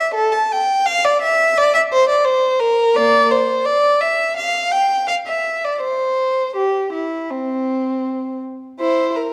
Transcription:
0.00 0.12 E5 medium
0.14 0.31 A4 loud
0.32 0.49 A5 loud
0.52 0.86 G5 loud
0.86 1.03 F5 loud
1.05 1.21 D5 loud
1.22 1.55 E5 loud
1.58 1.74 D5 loud
1.75 1.81 E5 loud
1.93 2.09 C5 loud
2.09 2.26 D5 loud
2.25 2.60 C5 loud
2.60 2.95 A#4 loud
2.96 3.28 A#3 medium
2.96 3.31 D5 loud
3.31 3.66 C5 loud
3.65 4.01 D5 loud
4.01 4.37 E5 loud
4.37 4.72 F5 loud
4.71 5.08 G5 loud
5.08 5.15 F5 medium
5.27 5.63 E5 medium
5.65 5.83 D5 medium
5.81 6.54 C5 medium
6.56 6.92 G4 medium
6.93 7.29 E4 medium
7.30 8.42 C4 medium
8.80 9.13 E4 medium
8.80 9.13 C5 medium
9.16 9.33 A#4 medium

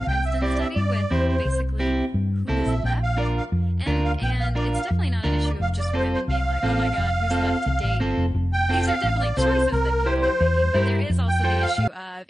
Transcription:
0.07 0.63 C2 medium
0.07 0.24 G5 medium
0.25 0.41 E5 medium
0.41 0.66 C4 medium
0.41 0.66 E4 soft
0.41 0.67 G4 medium
0.41 0.58 D5 medium
0.60 0.68 E5 medium
0.75 1.04 G2 medium
0.75 1.12 D5 medium
1.11 1.39 E2 medium
1.11 1.35 C4 medium
1.11 1.36 E4 medium
1.11 1.36 G4 medium
1.11 1.26 C5 medium
1.28 1.60 C5 medium
1.45 2.01 C2 medium
1.79 2.04 C4 medium
1.79 2.04 E4 medium
1.79 2.05 G4 medium
2.14 2.42 G2 medium
2.48 2.65 C2 medium
2.48 2.73 C4 medium
2.48 2.73 E4 medium
2.48 2.74 A4 medium
2.66 2.82 A#1 medium
2.66 2.83 E5 medium
2.84 3.39 A#1 medium
2.84 2.93 G5 medium
3.03 3.20 F5 medium
3.17 3.42 D4 medium
3.17 3.42 F4 medium
3.17 3.42 A#4 medium
3.17 3.27 D5 medium
3.37 3.45 F5 medium
3.52 3.80 F2 medium
3.86 4.15 D2 medium
3.86 4.11 D4 medium
3.86 4.11 F4 medium
3.86 4.12 A#4 medium
4.05 4.12 F5 medium
4.21 4.77 A#1 medium
4.21 4.30 G5 medium
4.40 4.48 F5 medium
4.55 4.80 D4 medium
4.55 4.80 F4 medium
4.55 4.80 A#4 medium
4.55 4.65 D5 medium
4.74 4.90 F5 medium
4.91 5.18 F2 medium
5.24 5.52 D2 medium
5.24 5.49 D4 medium
5.24 5.49 F4 medium
5.24 5.49 A#4 medium
5.45 5.52 D5 medium
5.60 6.15 F1 medium
5.60 5.69 F5 loud
5.79 5.96 D5 medium
5.94 6.18 C4 medium
5.94 6.18 F4 medium
5.94 6.18 A4 medium
5.94 6.04 C5 medium
6.14 6.21 C5 medium
6.28 6.56 C2 medium
6.28 7.97 F5 medium
6.63 6.91 A1 medium
6.63 6.87 C4 medium
6.63 6.87 F4 medium
6.63 6.88 A4 medium
6.98 7.53 F1 medium
7.31 7.56 C4 medium
7.31 7.55 F4 medium
7.31 7.56 A4 medium
7.66 7.80 C2 medium
7.83 7.99 A1 medium
8.00 8.16 G1 medium
8.00 8.25 C4 medium
8.00 8.25 F4 medium
8.00 8.25 A4 medium
8.17 8.33 F1 medium
8.34 8.90 F1 loud
8.53 8.85 G5 loud
8.69 8.94 C4 medium
8.69 8.94 F4 medium
8.69 8.94 A4 medium
8.87 9.22 F5 loud
9.03 9.31 A1 medium
9.21 9.37 D5 medium
9.37 9.65 C2 medium
9.37 9.62 C4 medium
9.37 9.62 F4 medium
9.37 9.62 A4 medium
9.37 9.70 C5 medium
9.72 10.27 C2 medium
9.72 10.08 A#4 medium
10.06 10.31 E4 medium
10.06 10.31 G4 medium
10.06 10.14 C5 medium
10.06 10.31 C5 medium
10.22 10.88 C5 medium
10.41 10.68 E2 medium
10.74 11.02 G2 medium
10.74 10.99 E4 medium
10.74 11.00 G4 medium
10.74 11.00 A#4 medium
11.10 11.65 F2 loud
11.28 11.63 G5 loud
11.44 11.68 F4 medium
11.44 11.68 A4 medium
11.44 11.68 C5 medium
11.62 11.88 F5 loud
11.78 11.88 A2 medium

